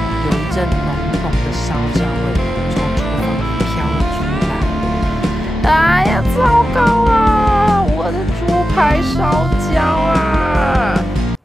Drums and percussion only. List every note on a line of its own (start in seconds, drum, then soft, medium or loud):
0.11 crash soft
0.31 snare loud
0.31 crash medium
0.51 crash medium
0.72 kick loud
0.72 crash medium
0.92 snare soft
0.92 crash medium
1.13 snare loud
1.13 crash medium
1.33 kick loud
1.33 crash loud
1.54 crash medium
1.75 crash medium
1.86 snare soft
1.95 snare loud
1.95 crash medium
2.15 crash medium
2.35 kick loud
2.35 crash medium
2.56 snare soft
2.56 crash medium
2.76 snare loud
2.76 crash medium
2.97 kick loud
2.97 crash medium
3.17 crash medium
3.38 crash medium
3.60 snare loud
3.60 crash medium
3.81 crash medium
4.00 kick loud
4.00 crash medium
4.21 crash medium
4.41 snare loud
4.41 crash medium
4.62 kick loud
4.62 crash medium
4.83 crash medium
5.03 kick medium
5.03 crash medium
5.23 snare loud
5.23 crash medium
5.44 crash medium
5.64 kick loud
5.64 open hi-hat medium
6.05 snare loud
6.05 open hi-hat medium
6.25 kick loud
6.46 kick loud
6.46 open hi-hat medium
6.86 snare loud
6.86 open hi-hat medium
7.07 kick loud
7.27 kick loud
7.27 open hi-hat medium
7.47 kick loud
7.67 snare loud
7.67 open hi-hat medium
7.88 kick loud
7.99 snare soft
8.08 open hi-hat medium
8.28 kick loud
8.47 snare loud
8.47 open hi-hat medium
8.69 kick loud
8.69 crash loud
8.91 kick loud
9.31 snare loud
9.31 open hi-hat medium
9.52 kick loud
9.73 kick medium
9.73 open hi-hat medium
10.14 snare loud
10.14 open hi-hat medium
10.34 kick loud
10.55 kick loud
10.55 open hi-hat medium
10.75 kick loud
10.95 snare loud
10.95 open hi-hat medium
11.16 kick medium
11.16 crash loud
11.27 snare soft